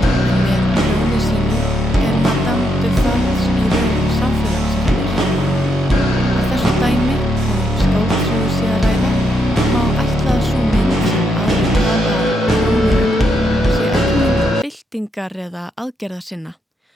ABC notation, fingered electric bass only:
X:1
M:4/4
L:1/8
Q:"Swing" 1/4=82
K:Bm
V:1 name="Fingered electric bass" clef=bass
B,,,,2 D,,,3 F,,,3 | B,,,,2 D,,,3 F,,,3 | B,,,,2 D,,,3 F,,,3 | B,,,,2 D,,,3 F,,, A,,, B,,,, |
A,,,2 C,,,2 D,,,2 C,,,2 |]